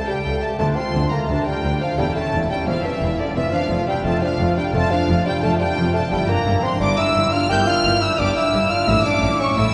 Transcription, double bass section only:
0.25 C#2
0.59 D2
0.94 D2
1.29 D2
1.64 D2
1.98 E1
2.33 E1
2.67 E1
3.02 E1
3.36 F1
3.70 F1
4.05 F1
4.39 F1
4.74 F1
5.08 F1
5.43 F1
5.77 F1
6.12 G1
6.46 G1
6.81 G1
7.16 G1
7.50 G1
7.84 G1
8.19 G1
8.54 G1
8.88 A1
9.23 A1
9.58 A1

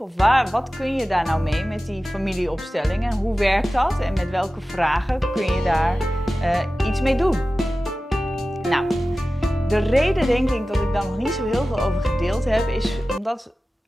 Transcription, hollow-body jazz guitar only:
5.23 C5
5.48 A#4
6.01 A4
6.80 G4
7.60 E4
7.86 A4
8.11 G4
8.65 F4
9.43 E4
10.22 C4
10.47 C5
10.74 A#4
11.25 A4
11.78 D5
12.05 C5
12.57 A#4
13.10 C5

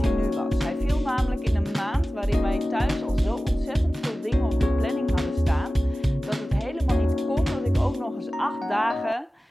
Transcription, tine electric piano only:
0.04 A#3 C#4 D#4 F#4 C#5
2.32 A#3 C#4 D#4 F#4 D#5
4.33 A#3 C#4 D#4 F#4 C#5
4.60 B3 C#4 F4 G#4 C#5
6.89 A#3 C#4 D#4 F#4 C#5
8.33 A#5
8.62 F#5
8.90 D#5

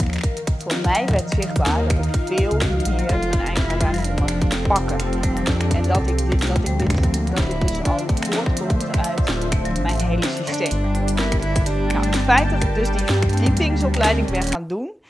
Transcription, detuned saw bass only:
Already playing: D#2
1.66 D#2
2.51 C#2
2.85 A#1
3.09 F1
5.47 F2
5.95 C2
6.66 D2
7.38 D1
9.28 D1
9.76 A1
10.71 G1
13.09 G2
13.57 D2
14.28 D#1

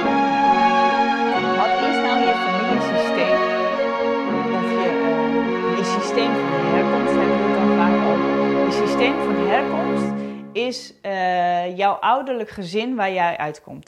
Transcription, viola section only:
0.03 A#3 C#4
0.46 F#3 A#3
0.89 A#3 C#4
1.34 F#3 A#3
1.79 A#3 C#4
2.25 F#3 A#3
2.72 A#3 C#4
3.21 F#3 A#3
3.73 A#3 C#4
4.28 F#3 A#3
4.86 A#3 C#4
5.46 F#3 A#3
6.06 G#3 C#4

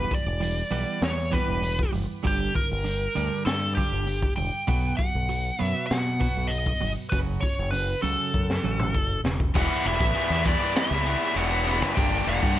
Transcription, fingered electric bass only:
0.26 E1
0.71 B1
1.02 E2
1.48 E1
1.94 F#1
2.25 G1
2.71 G1
3.17 D2
3.46 G2
3.93 G1
4.38 E1
4.68 B1
5.15 B1
5.61 F#2
5.91 B2
6.37 B1
6.83 G1
7.13 F#1
7.59 F#1
8.03 C#2
8.34 F#2
8.64 A1
8.95 F#1
9.24 E1
9.55 E1
9.85 E1
10.00 A1
10.30 E2
10.91 C#2
11.36 E1
11.82 F#1
11.97 G1
12.27 E1
12.43 G2

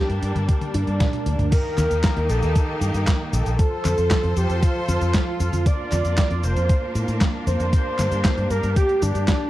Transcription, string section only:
Already playing: G3 A#3 D4
1.53 D#3 A#3 D#4 G4
3.59 F3 F4 A4 C5
5.66 A#3 D4
7.73 G4

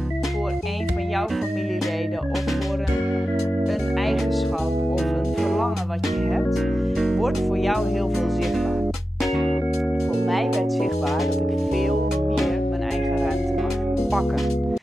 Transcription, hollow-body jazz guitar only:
1.29 F#3 B3 D#4
2.48 F3 B3 D#4
4.06 E3 A#3 C#4
4.97 E3 B3 D#4
5.37 F#3 A#3 E4 G#4
6.56 F#3 A#3 D#4
6.96 F#3 A#3 D#4
8.14 G#3 B3 D4
8.54 G#3 B3 D4
9.34 D#3 A#3 C#4 F#4
12.38 F3 G#3 C#4
13.58 G#3 C#4

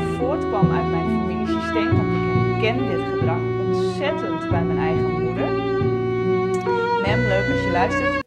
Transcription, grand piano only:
Already playing: A1 E2
0.20 C#4
0.62 E2
1.05 A3
1.48 E4
1.91 A#1
2.35 A#2
2.78 C#4
3.21 A#2
3.65 F#3
4.08 F#4
4.50 A#1
4.95 A#2
5.38 C#4
5.81 A#2
6.23 F#3
6.65 F#4
7.06 B1
7.48 F#2
7.90 D4

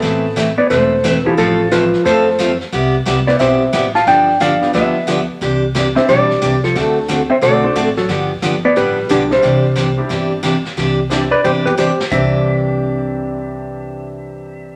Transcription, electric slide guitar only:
0.58 B4 D5
0.70 A4 C5
1.12 B4
1.26 E4 G4
1.38 F4 A4
1.72 F4 B4
2.06 A4 C5
3.27 B4 D5
3.40 C5 E5
3.95 F5 A5
4.08 D5 G5
4.41 D5 F5
4.75 B4 E5
5.96 C5 E5
6.09 G4 D5
6.64 F4 A4
7.30 C5 E5
7.43 A4 D5
7.98 F#4 A4
8.65 B4 D5
8.77 G4 B4
9.11 D4 G4
9.32 G4 C5
11.31 B4 D5
11.45 G4 C5
11.66 G4 B4
11.78 G4 C5
12.12 E5

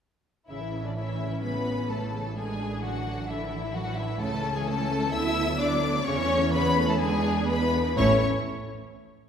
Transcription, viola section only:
0.49 C#3 C#4
0.62 E3
0.73 C#3
0.85 E3
0.97 C#3
1.09 E3
1.20 C#3
1.32 E3
1.44 C#3
1.55 E3
1.67 C#3
1.79 E3
1.90 C#3
2.03 E3
2.14 C#3
2.26 E3
2.37 D3 D4
2.48 E3
2.60 D3
2.71 E3
2.83 D3
2.95 E3
3.06 D3
3.18 E3
3.30 D3
3.41 E3
3.53 D3
3.64 E3
3.75 D3
3.86 E3
3.98 D3
4.09 E3
4.21 C#3 C#4
4.32 E3
4.44 C#3
4.55 E3
4.68 C#3
4.79 E3
4.90 C#3
5.02 E3
5.13 D3 B3
5.24 F#3
5.35 D3
5.46 F#3
5.58 D3
5.70 F#3
5.82 D3
5.94 F#3
6.06 C#3 C#4
6.17 E3
6.29 A3
6.41 E3
6.53 C#3
6.65 E3
6.77 A3
6.88 E3
7.00 D3 D4
7.11 E3
7.24 G#3
7.35 B3
7.48 G#3
7.61 E3
7.74 D3
7.86 E3
7.98 A3 E4

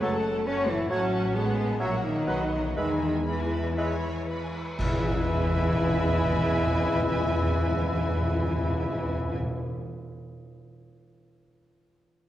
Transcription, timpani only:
4.79 E2
4.86 E2
4.92 E2
4.98 E2
5.05 E2
5.12 E2
5.18 E2
5.26 E2
5.32 E2
5.39 E2
5.46 E2
5.53 E2
5.60 E2
5.67 E2
5.74 E2
5.82 E2
5.89 E2
5.96 E2
6.03 E2
6.09 E2
6.16 E2
6.23 E2
6.30 E2
6.38 E2
6.44 E2
6.52 E2
6.59 E2
6.66 E2
6.74 E2
6.81 E2
6.88 E2
6.95 E2
7.02 E2
7.09 E2
7.16 E2
7.23 E2
7.29 E2
7.36 E2
7.43 E2
7.51 E2
7.58 E2
7.65 E2
7.72 E2
7.79 E2
7.86 E2
7.93 E2
8.00 E2
8.07 E2
8.14 E2
8.22 E2
8.29 E2
8.36 E2
8.43 E2
8.50 E2
8.56 E2
8.64 E2
8.71 E2
8.77 E2
8.84 E2
8.91 E2
8.98 E2
9.05 E2
9.12 E2
9.19 E2
9.26 E2
9.32 E2
9.39 E2
9.46 E2

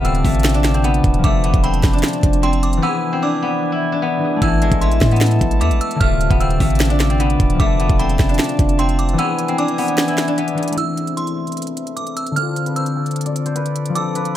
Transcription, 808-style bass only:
Already playing: D1
0.25 A1
1.04 D1
1.24 F1
1.54 E1
1.84 F1
2.23 F1
4.42 A1
4.62 G#1
4.72 A1
5.01 A2
5.41 A1
5.61 E2
5.71 A1
6.01 D1
6.31 D1
6.60 A1
7.40 D1
7.60 F1
7.90 E1
8.19 F1
8.59 F1

